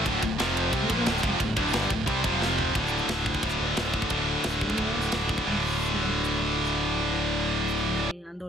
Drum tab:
RD |x-x-x-x-x-x-x-x-|x-x-x-x-x-x-----|b---b---b---b---|b---b---b---b---|
SD |----o-------o---|----o-------o---|----o-------o---|----o-------o---|
FT |----------------|--------------o-|----------------|----------------|
BD |o-o-----o-o---o-|o-o---o-o-o-----|o-----ooo-----oo|o-----ooo-----oo|

RD |----------------|----------------|
SD |----------------|----------------|
FT |----------------|----------------|
BD |----------------|----------------|